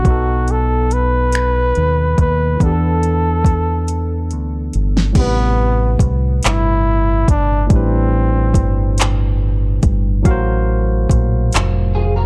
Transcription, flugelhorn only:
0.00 0.53 F#4 loud
0.51 0.95 A4 medium
0.93 2.19 B4 loud
2.21 2.65 B4 medium
2.64 4.32 A4 medium
5.18 5.97 B3 loud
6.45 7.25 E4 loud
7.30 7.68 D4 loud
7.73 9.38 C4 medium

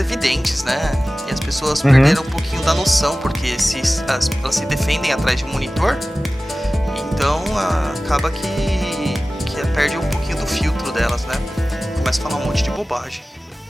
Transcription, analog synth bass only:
0.35 0.41 B1 medium
0.83 0.89 F1 loud
0.93 1.02 G1 medium
1.31 1.38 G1 medium
1.42 1.50 G1 medium
1.66 1.75 D1 medium
2.52 2.59 B1 medium
2.63 2.79 D2 medium
2.87 2.96 A1 loud
3.25 3.31 A1 medium
3.35 3.44 A1 medium
3.59 3.68 E1 medium
4.22 4.28 D2 medium
4.70 4.76 G1 loud
4.80 4.89 A1 loud
5.18 5.25 A1 medium
5.29 5.37 A1 medium
5.53 5.62 E1 medium
6.15 6.22 D2 medium
6.64 6.70 G1 loud
6.74 6.83 G1 medium
7.12 7.18 G1 medium
7.22 7.31 G1 medium
7.46 7.55 D1 medium
8.09 8.15 B1 medium
8.57 8.64 F1 loud
8.67 8.76 G1 loud
9.05 9.12 G1 medium
9.16 9.25 G1 medium
9.40 9.49 D1 medium
10.02 10.38 G1 loud
10.37 10.46 F1 medium
10.51 10.57 D2 medium
10.61 10.70 A1 medium
10.99 11.05 A1 medium
11.09 11.18 A1 medium
11.33 11.42 E1 medium
11.96 12.02 D2 medium
12.44 12.51 G1 loud
12.55 12.63 A1 loud

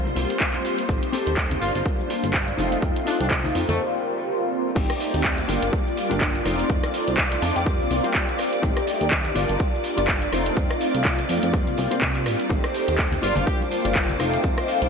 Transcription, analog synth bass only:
0.06 0.13 C2 medium
0.16 0.26 C2 loud
0.89 0.99 A1 loud
1.27 1.57 D#2 medium
1.62 1.71 G1 medium
1.75 1.83 G1 medium
2.24 2.54 G1 medium
2.58 2.77 F1 medium
2.82 2.92 F2 loud
3.20 3.50 C2 medium
3.55 3.65 F2 medium
3.69 3.79 F2 medium
4.76 4.86 A1 loud
5.14 5.44 D#2 medium
5.49 5.59 G1 medium
5.63 5.70 G1 medium
6.11 6.41 G1 medium
6.46 6.64 F1 medium
6.70 6.80 F2 loud
7.08 7.38 C2 medium
7.42 7.52 F2 medium
7.56 7.82 F2 medium
7.81 7.88 C2 medium
7.91 8.01 C2 loud
8.63 8.73 A1 loud
9.01 9.31 D#2 medium
9.36 9.46 G1 medium
9.49 9.57 G1 medium
9.98 10.28 G1 medium
10.33 10.51 F1 medium
10.57 10.67 F2 loud
10.95 11.25 C2 medium
11.30 11.39 F2 medium
11.43 11.69 F2 medium
11.68 11.75 C2 medium
11.78 11.88 C2 loud
11.92 12.00 C3 soft
12.02 12.28 C3 loud
12.26 12.36 A2 loud
12.50 12.60 A1 loud
12.88 13.18 D#2 medium
13.23 13.33 G1 medium
13.37 13.44 G1 medium
13.85 14.15 G1 medium
14.20 14.38 F1 medium
14.44 14.54 F2 loud
14.82 14.89 C2 medium

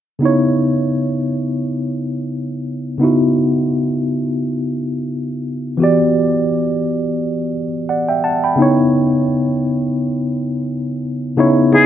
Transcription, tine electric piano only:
0.19 2.95 C#3 medium
0.19 2.96 B3 medium
0.19 2.97 D#4 medium
0.24 2.98 E4 medium
0.24 2.99 C#5 medium
2.98 5.74 C#3 medium
2.98 5.75 B3 medium
2.98 5.76 D#4 medium
3.03 5.77 E4 medium
3.03 5.77 F#4 medium
5.77 8.53 E3 medium
5.77 8.54 B3 medium
5.77 8.55 F#4 medium
5.82 8.56 G4 medium
5.82 7.53 D5 medium
7.89 8.08 D5 soft
7.89 8.08 F#5 soft
8.09 8.23 E5 soft
8.09 8.23 G5 soft
8.24 8.43 F#5 soft
8.24 8.43 A5 medium
8.44 8.77 G5 soft
8.44 8.77 B5 soft
8.56 11.32 C#3 medium
8.56 11.33 B3 medium
8.56 11.34 D#4 medium
8.60 11.35 E4 medium
8.60 11.35 C#5 medium
11.37 11.66 C#3 medium
11.37 11.66 B3 medium
11.37 11.67 D#4 medium
11.37 11.67 E4 medium
11.37 11.68 C#5 medium
11.72 11.86 C#3 medium
11.72 11.86 B3 soft
11.72 11.86 D#4 medium
11.72 11.86 E4 medium
11.72 11.86 G#4 medium

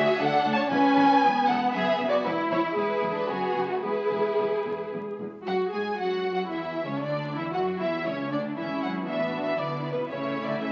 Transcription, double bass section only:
0.20 0.28 D2 medium
0.44 0.52 D2 medium
0.70 0.78 E1 medium
0.96 1.04 E1 medium
1.23 1.31 E1 medium
1.49 1.57 E1 medium
1.74 1.82 F#1 medium
2.00 2.08 F#1 medium
2.25 2.33 E1 medium
2.51 2.59 E1 medium
2.76 2.84 E1 medium
3.03 3.11 E1 medium
3.30 3.38 F#1 medium
3.57 3.65 F#1 medium
3.85 3.93 E1 medium
4.12 4.20 E1 medium
4.39 4.47 E1 medium
4.66 4.74 E1 medium
4.93 5.01 E1 medium
5.19 5.27 E1 soft
5.46 5.54 F#2 medium
5.72 5.80 G#2 medium
5.99 6.33 F#2 medium
6.34 6.51 F#2 medium
6.50 6.85 E2 medium
6.85 6.92 C#2 medium
7.03 7.37 D2 medium
7.38 7.54 E2 medium
7.55 7.80 F#2 medium
7.80 8.05 E2 medium
8.06 8.31 C#2 medium
8.31 8.56 D2 medium
8.57 9.04 G#1 medium
9.08 9.58 A1 soft
9.59 10.09 B1 medium
10.11 10.62 A1 medium
10.62 10.72 C#2 medium

